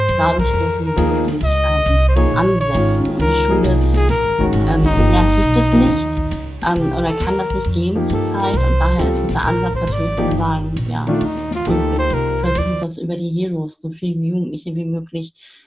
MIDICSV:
0, 0, Header, 1, 6, 480
1, 0, Start_track
1, 0, Tempo, 445434
1, 1519, Time_signature, 4, 2, 24, 8
1, 13828, End_track
2, 0, Start_track
2, 0, Title_t, "Trumpet"
2, 0, Program_c, 0, 56
2, 0, Note_on_c, 0, 72, 101
2, 375, Note_off_c, 0, 72, 0
2, 424, Note_on_c, 0, 70, 83
2, 862, Note_off_c, 0, 70, 0
2, 919, Note_on_c, 0, 70, 70
2, 1350, Note_off_c, 0, 70, 0
2, 1552, Note_on_c, 0, 75, 100
2, 2197, Note_off_c, 0, 75, 0
2, 2247, Note_on_c, 0, 72, 69
2, 2318, Note_on_c, 0, 73, 87
2, 2334, Note_off_c, 0, 72, 0
2, 2799, Note_off_c, 0, 73, 0
2, 2806, Note_on_c, 0, 73, 80
2, 3253, Note_off_c, 0, 73, 0
2, 3459, Note_on_c, 0, 70, 105
2, 3897, Note_off_c, 0, 70, 0
2, 4270, Note_on_c, 0, 68, 89
2, 4403, Note_off_c, 0, 68, 0
2, 4417, Note_on_c, 0, 70, 95
2, 4857, Note_off_c, 0, 70, 0
2, 5231, Note_on_c, 0, 63, 108
2, 7098, Note_off_c, 0, 63, 0
2, 7309, Note_on_c, 0, 67, 66
2, 7601, Note_off_c, 0, 67, 0
2, 7641, Note_on_c, 0, 69, 80
2, 7809, Note_on_c, 0, 70, 74
2, 7826, Note_off_c, 0, 69, 0
2, 8267, Note_off_c, 0, 70, 0
2, 8768, Note_on_c, 0, 69, 66
2, 9052, Note_off_c, 0, 69, 0
2, 9070, Note_on_c, 0, 70, 78
2, 9236, Note_on_c, 0, 72, 84
2, 9252, Note_off_c, 0, 70, 0
2, 9701, Note_off_c, 0, 72, 0
2, 10200, Note_on_c, 0, 70, 78
2, 10488, Note_off_c, 0, 70, 0
2, 10507, Note_on_c, 0, 72, 72
2, 10694, Note_on_c, 0, 74, 77
2, 10710, Note_off_c, 0, 72, 0
2, 11150, Note_off_c, 0, 74, 0
2, 11977, Note_on_c, 0, 62, 64
2, 12132, Note_on_c, 0, 63, 66
2, 12148, Note_off_c, 0, 62, 0
2, 12434, Note_off_c, 0, 63, 0
2, 12446, Note_on_c, 0, 65, 84
2, 12604, Note_on_c, 0, 69, 74
2, 12620, Note_off_c, 0, 65, 0
2, 12910, Note_off_c, 0, 69, 0
2, 12915, Note_on_c, 0, 72, 97
2, 13078, Note_on_c, 0, 70, 79
2, 13094, Note_off_c, 0, 72, 0
2, 13400, Note_on_c, 0, 72, 93
2, 13416, Note_off_c, 0, 70, 0
2, 13560, Note_on_c, 0, 74, 79
2, 13577, Note_off_c, 0, 72, 0
2, 13828, Note_off_c, 0, 74, 0
2, 13828, End_track
3, 0, Start_track
3, 0, Title_t, "Grand piano"
3, 0, Program_c, 1, 0
3, 1038, Note_on_c, 1, 53, 72
3, 1047, Note_on_c, 1, 58, 60
3, 1053, Note_on_c, 1, 63, 60
3, 1054, Note_on_c, 1, 68, 73
3, 1333, Note_off_c, 1, 53, 0
3, 1337, Note_off_c, 1, 58, 0
3, 1340, Note_off_c, 1, 63, 0
3, 1341, Note_off_c, 1, 68, 0
3, 2324, Note_on_c, 1, 53, 65
3, 2332, Note_on_c, 1, 58, 63
3, 2340, Note_on_c, 1, 63, 59
3, 2347, Note_on_c, 1, 68, 71
3, 2464, Note_off_c, 1, 53, 0
3, 2467, Note_off_c, 1, 58, 0
3, 2472, Note_off_c, 1, 63, 0
3, 2475, Note_off_c, 1, 68, 0
3, 2964, Note_on_c, 1, 51, 62
3, 2969, Note_on_c, 1, 56, 49
3, 2978, Note_on_c, 1, 61, 58
3, 2984, Note_on_c, 1, 65, 68
3, 3704, Note_off_c, 1, 51, 0
3, 3707, Note_off_c, 1, 56, 0
3, 3711, Note_off_c, 1, 61, 0
3, 3714, Note_off_c, 1, 65, 0
3, 3764, Note_on_c, 1, 53, 63
3, 3775, Note_on_c, 1, 58, 59
3, 3776, Note_on_c, 1, 63, 62
3, 3782, Note_on_c, 1, 68, 69
3, 4369, Note_off_c, 1, 53, 0
3, 4375, Note_off_c, 1, 58, 0
3, 4375, Note_off_c, 1, 63, 0
3, 4378, Note_off_c, 1, 68, 0
3, 4733, Note_on_c, 1, 51, 65
3, 4739, Note_on_c, 1, 56, 66
3, 4740, Note_on_c, 1, 61, 63
3, 4754, Note_on_c, 1, 66, 76
3, 5334, Note_off_c, 1, 51, 0
3, 5337, Note_off_c, 1, 56, 0
3, 5338, Note_off_c, 1, 61, 0
3, 5344, Note_off_c, 1, 66, 0
3, 5366, Note_on_c, 1, 53, 60
3, 5374, Note_on_c, 1, 58, 53
3, 5380, Note_on_c, 1, 63, 57
3, 5381, Note_on_c, 1, 67, 66
3, 5658, Note_off_c, 1, 53, 0
3, 5662, Note_off_c, 1, 58, 0
3, 5665, Note_off_c, 1, 63, 0
3, 5666, Note_off_c, 1, 67, 0
3, 6171, Note_on_c, 1, 53, 69
3, 6176, Note_on_c, 1, 58, 60
3, 6182, Note_on_c, 1, 67, 70
3, 6186, Note_on_c, 1, 63, 58
3, 6308, Note_off_c, 1, 53, 0
3, 6311, Note_off_c, 1, 58, 0
3, 6314, Note_off_c, 1, 67, 0
3, 6316, Note_off_c, 1, 63, 0
3, 8570, Note_on_c, 1, 53, 63
3, 8577, Note_on_c, 1, 58, 58
3, 8579, Note_on_c, 1, 63, 53
3, 8590, Note_on_c, 1, 67, 67
3, 9174, Note_off_c, 1, 53, 0
3, 9177, Note_off_c, 1, 58, 0
3, 9179, Note_off_c, 1, 63, 0
3, 9184, Note_off_c, 1, 67, 0
3, 9681, Note_on_c, 1, 55, 60
3, 9691, Note_on_c, 1, 60, 53
3, 9697, Note_on_c, 1, 65, 57
3, 9697, Note_on_c, 1, 69, 69
3, 9977, Note_off_c, 1, 55, 0
3, 9982, Note_off_c, 1, 60, 0
3, 9985, Note_off_c, 1, 65, 0
3, 9985, Note_off_c, 1, 69, 0
3, 10967, Note_on_c, 1, 58, 63
3, 10968, Note_on_c, 1, 53, 76
3, 10977, Note_on_c, 1, 63, 65
3, 10979, Note_on_c, 1, 67, 79
3, 11108, Note_off_c, 1, 53, 0
3, 11108, Note_off_c, 1, 58, 0
3, 11113, Note_off_c, 1, 63, 0
3, 11114, Note_off_c, 1, 67, 0
3, 11928, Note_on_c, 1, 51, 72
3, 11933, Note_on_c, 1, 57, 65
3, 11939, Note_on_c, 1, 62, 58
3, 11951, Note_on_c, 1, 65, 73
3, 12068, Note_off_c, 1, 51, 0
3, 12070, Note_off_c, 1, 57, 0
3, 12074, Note_off_c, 1, 62, 0
3, 12079, Note_off_c, 1, 65, 0
3, 12565, Note_on_c, 1, 53, 54
3, 12574, Note_on_c, 1, 58, 50
3, 12579, Note_on_c, 1, 67, 64
3, 12580, Note_on_c, 1, 63, 53
3, 13305, Note_off_c, 1, 53, 0
3, 13310, Note_off_c, 1, 58, 0
3, 13312, Note_off_c, 1, 63, 0
3, 13312, Note_off_c, 1, 67, 0
3, 13828, End_track
4, 0, Start_track
4, 0, Title_t, "Upright bass"
4, 0, Program_c, 2, 32
4, 96, Note_on_c, 2, 42, 88
4, 259, Note_off_c, 2, 42, 0
4, 259, Note_on_c, 2, 39, 52
4, 409, Note_off_c, 2, 39, 0
4, 414, Note_on_c, 2, 37, 60
4, 556, Note_off_c, 2, 37, 0
4, 577, Note_on_c, 2, 41, 80
4, 1034, Note_off_c, 2, 41, 0
4, 1045, Note_on_c, 2, 39, 85
4, 1508, Note_off_c, 2, 39, 0
4, 1524, Note_on_c, 2, 37, 83
4, 1988, Note_off_c, 2, 37, 0
4, 2005, Note_on_c, 2, 36, 91
4, 2468, Note_off_c, 2, 36, 0
4, 2494, Note_on_c, 2, 34, 82
4, 2953, Note_off_c, 2, 34, 0
4, 2962, Note_on_c, 2, 32, 90
4, 3265, Note_off_c, 2, 32, 0
4, 3437, Note_on_c, 2, 37, 84
4, 3905, Note_off_c, 2, 37, 0
4, 3919, Note_on_c, 2, 36, 90
4, 4386, Note_off_c, 2, 36, 0
4, 4406, Note_on_c, 2, 34, 80
4, 4561, Note_off_c, 2, 34, 0
4, 4561, Note_on_c, 2, 32, 55
4, 4716, Note_off_c, 2, 32, 0
4, 4723, Note_on_c, 2, 30, 65
4, 4871, Note_off_c, 2, 30, 0
4, 4880, Note_on_c, 2, 32, 91
4, 5347, Note_off_c, 2, 32, 0
4, 5356, Note_on_c, 2, 31, 87
4, 5825, Note_off_c, 2, 31, 0
4, 5848, Note_on_c, 2, 35, 85
4, 6312, Note_off_c, 2, 35, 0
4, 6323, Note_on_c, 2, 39, 86
4, 6789, Note_off_c, 2, 39, 0
4, 6809, Note_on_c, 2, 37, 82
4, 7110, Note_off_c, 2, 37, 0
4, 7289, Note_on_c, 2, 36, 81
4, 7591, Note_off_c, 2, 36, 0
4, 7761, Note_on_c, 2, 39, 78
4, 8229, Note_off_c, 2, 39, 0
4, 8253, Note_on_c, 2, 41, 77
4, 8715, Note_off_c, 2, 41, 0
4, 8729, Note_on_c, 2, 43, 76
4, 9193, Note_off_c, 2, 43, 0
4, 9199, Note_on_c, 2, 36, 83
4, 9668, Note_off_c, 2, 36, 0
4, 9686, Note_on_c, 2, 38, 80
4, 9840, Note_off_c, 2, 38, 0
4, 9840, Note_on_c, 2, 36, 52
4, 10003, Note_off_c, 2, 36, 0
4, 10015, Note_on_c, 2, 34, 60
4, 10159, Note_off_c, 2, 34, 0
4, 10167, Note_on_c, 2, 34, 81
4, 10624, Note_off_c, 2, 34, 0
4, 10630, Note_on_c, 2, 32, 87
4, 11103, Note_off_c, 2, 32, 0
4, 11121, Note_on_c, 2, 31, 78
4, 11588, Note_off_c, 2, 31, 0
4, 11598, Note_on_c, 2, 34, 79
4, 12067, Note_off_c, 2, 34, 0
4, 12083, Note_on_c, 2, 39, 75
4, 12549, Note_off_c, 2, 39, 0
4, 12573, Note_on_c, 2, 38, 91
4, 13034, Note_off_c, 2, 38, 0
4, 13048, Note_on_c, 2, 36, 81
4, 13511, Note_off_c, 2, 36, 0
4, 13532, Note_on_c, 2, 39, 81
4, 13828, Note_off_c, 2, 39, 0
4, 13828, End_track
5, 0, Start_track
5, 0, Title_t, "Muted upright bass strokes"
5, 3298, Note_on_c, 9, 29, 39
5, 3405, Note_off_c, 9, 29, 0
5, 7139, Note_on_c, 9, 29, 39
5, 7247, Note_off_c, 9, 29, 0
5, 7622, Note_on_c, 9, 29, 34
5, 7730, Note_off_c, 9, 29, 0
5, 13828, End_track
6, 0, Start_track
6, 0, Title_t, "Drums"
6, 93, Note_on_c, 9, 44, 51
6, 93, Note_on_c, 9, 51, 64
6, 201, Note_off_c, 9, 44, 0
6, 201, Note_off_c, 9, 51, 0
6, 417, Note_on_c, 9, 36, 79
6, 423, Note_on_c, 9, 49, 68
6, 525, Note_off_c, 9, 36, 0
6, 531, Note_off_c, 9, 49, 0
6, 1050, Note_on_c, 9, 44, 59
6, 1050, Note_on_c, 9, 51, 73
6, 1158, Note_off_c, 9, 44, 0
6, 1158, Note_off_c, 9, 51, 0
6, 1213, Note_on_c, 9, 38, 28
6, 1321, Note_off_c, 9, 38, 0
6, 1367, Note_on_c, 9, 38, 41
6, 1379, Note_on_c, 9, 51, 42
6, 1475, Note_off_c, 9, 38, 0
6, 1487, Note_off_c, 9, 51, 0
6, 1514, Note_on_c, 9, 51, 59
6, 1622, Note_off_c, 9, 51, 0
6, 2001, Note_on_c, 9, 44, 52
6, 2001, Note_on_c, 9, 51, 65
6, 2109, Note_off_c, 9, 44, 0
6, 2109, Note_off_c, 9, 51, 0
6, 2332, Note_on_c, 9, 51, 64
6, 2439, Note_off_c, 9, 51, 0
6, 2810, Note_on_c, 9, 51, 44
6, 2918, Note_off_c, 9, 51, 0
6, 2955, Note_on_c, 9, 44, 56
6, 2955, Note_on_c, 9, 51, 64
6, 3063, Note_off_c, 9, 44, 0
6, 3063, Note_off_c, 9, 51, 0
6, 3288, Note_on_c, 9, 51, 45
6, 3396, Note_off_c, 9, 51, 0
6, 3444, Note_on_c, 9, 51, 62
6, 3552, Note_off_c, 9, 51, 0
6, 3922, Note_on_c, 9, 44, 55
6, 3922, Note_on_c, 9, 51, 65
6, 4030, Note_off_c, 9, 44, 0
6, 4030, Note_off_c, 9, 51, 0
6, 4093, Note_on_c, 9, 38, 30
6, 4200, Note_off_c, 9, 38, 0
6, 4239, Note_on_c, 9, 38, 42
6, 4248, Note_on_c, 9, 51, 41
6, 4347, Note_off_c, 9, 38, 0
6, 4356, Note_off_c, 9, 51, 0
6, 4404, Note_on_c, 9, 51, 64
6, 4409, Note_on_c, 9, 38, 38
6, 4512, Note_off_c, 9, 51, 0
6, 4517, Note_off_c, 9, 38, 0
6, 4727, Note_on_c, 9, 36, 53
6, 4835, Note_off_c, 9, 36, 0
6, 4877, Note_on_c, 9, 44, 61
6, 4877, Note_on_c, 9, 51, 75
6, 4985, Note_off_c, 9, 44, 0
6, 4985, Note_off_c, 9, 51, 0
6, 5211, Note_on_c, 9, 36, 78
6, 5216, Note_on_c, 9, 49, 77
6, 5319, Note_off_c, 9, 36, 0
6, 5324, Note_off_c, 9, 49, 0
6, 5526, Note_on_c, 9, 38, 29
6, 5634, Note_off_c, 9, 38, 0
6, 5687, Note_on_c, 9, 38, 42
6, 5794, Note_off_c, 9, 38, 0
6, 5838, Note_on_c, 9, 44, 60
6, 5838, Note_on_c, 9, 51, 60
6, 5946, Note_off_c, 9, 44, 0
6, 5946, Note_off_c, 9, 51, 0
6, 6009, Note_on_c, 9, 38, 28
6, 6116, Note_off_c, 9, 38, 0
6, 6161, Note_on_c, 9, 51, 44
6, 6169, Note_on_c, 9, 38, 44
6, 6268, Note_off_c, 9, 51, 0
6, 6277, Note_off_c, 9, 38, 0
6, 6319, Note_on_c, 9, 51, 59
6, 6324, Note_on_c, 9, 38, 39
6, 6426, Note_off_c, 9, 51, 0
6, 6432, Note_off_c, 9, 38, 0
6, 6645, Note_on_c, 9, 51, 47
6, 6651, Note_on_c, 9, 36, 55
6, 6753, Note_off_c, 9, 51, 0
6, 6759, Note_off_c, 9, 36, 0
6, 6801, Note_on_c, 9, 44, 55
6, 6801, Note_on_c, 9, 51, 62
6, 6909, Note_off_c, 9, 44, 0
6, 6909, Note_off_c, 9, 51, 0
6, 7127, Note_on_c, 9, 51, 43
6, 7132, Note_on_c, 9, 38, 36
6, 7235, Note_off_c, 9, 51, 0
6, 7240, Note_off_c, 9, 38, 0
6, 7282, Note_on_c, 9, 51, 50
6, 7390, Note_off_c, 9, 51, 0
6, 7761, Note_on_c, 9, 44, 50
6, 7761, Note_on_c, 9, 51, 56
6, 7767, Note_on_c, 9, 38, 34
6, 7869, Note_off_c, 9, 44, 0
6, 7869, Note_off_c, 9, 51, 0
6, 7874, Note_off_c, 9, 38, 0
6, 8082, Note_on_c, 9, 51, 43
6, 8088, Note_on_c, 9, 36, 44
6, 8190, Note_off_c, 9, 51, 0
6, 8196, Note_off_c, 9, 36, 0
6, 8238, Note_on_c, 9, 51, 54
6, 8346, Note_off_c, 9, 51, 0
6, 8725, Note_on_c, 9, 44, 45
6, 8725, Note_on_c, 9, 51, 57
6, 8832, Note_off_c, 9, 44, 0
6, 8832, Note_off_c, 9, 51, 0
6, 9048, Note_on_c, 9, 51, 38
6, 9155, Note_off_c, 9, 51, 0
6, 9202, Note_on_c, 9, 51, 48
6, 9310, Note_off_c, 9, 51, 0
6, 9688, Note_on_c, 9, 44, 48
6, 9688, Note_on_c, 9, 51, 65
6, 9795, Note_off_c, 9, 44, 0
6, 9795, Note_off_c, 9, 51, 0
6, 9846, Note_on_c, 9, 38, 26
6, 9954, Note_off_c, 9, 38, 0
6, 10007, Note_on_c, 9, 51, 38
6, 10011, Note_on_c, 9, 38, 39
6, 10115, Note_off_c, 9, 51, 0
6, 10119, Note_off_c, 9, 38, 0
6, 10156, Note_on_c, 9, 51, 57
6, 10264, Note_off_c, 9, 51, 0
6, 10489, Note_on_c, 9, 36, 46
6, 10597, Note_off_c, 9, 36, 0
6, 10638, Note_on_c, 9, 44, 49
6, 10638, Note_on_c, 9, 51, 60
6, 10745, Note_off_c, 9, 44, 0
6, 10745, Note_off_c, 9, 51, 0
6, 10961, Note_on_c, 9, 51, 43
6, 11069, Note_off_c, 9, 51, 0
6, 11112, Note_on_c, 9, 51, 55
6, 11220, Note_off_c, 9, 51, 0
6, 11600, Note_on_c, 9, 44, 47
6, 11600, Note_on_c, 9, 51, 64
6, 11708, Note_off_c, 9, 44, 0
6, 11708, Note_off_c, 9, 51, 0
6, 11928, Note_on_c, 9, 51, 38
6, 12036, Note_off_c, 9, 51, 0
6, 12077, Note_on_c, 9, 51, 59
6, 12185, Note_off_c, 9, 51, 0
6, 12235, Note_on_c, 9, 38, 27
6, 12342, Note_off_c, 9, 38, 0
6, 12403, Note_on_c, 9, 38, 45
6, 12511, Note_off_c, 9, 38, 0
6, 12554, Note_on_c, 9, 44, 54
6, 12554, Note_on_c, 9, 51, 69
6, 12661, Note_off_c, 9, 44, 0
6, 12661, Note_off_c, 9, 51, 0
6, 12886, Note_on_c, 9, 51, 40
6, 12994, Note_off_c, 9, 51, 0
6, 13040, Note_on_c, 9, 51, 58
6, 13148, Note_off_c, 9, 51, 0
6, 13525, Note_on_c, 9, 44, 59
6, 13525, Note_on_c, 9, 51, 61
6, 13633, Note_off_c, 9, 44, 0
6, 13633, Note_off_c, 9, 51, 0
6, 13828, End_track
0, 0, End_of_file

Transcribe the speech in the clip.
glaube ich, dürfen wir wirklich ähm, ansetzen. Und die Schule, ähm, ja, gibt es nicht ähm, oder kann das nicht geben zurzeit. Und daher ist dieser Ansatz natürlich zu sagen, ja, wir versuchen das über die Heroes, so viele Jugendliche wie möglich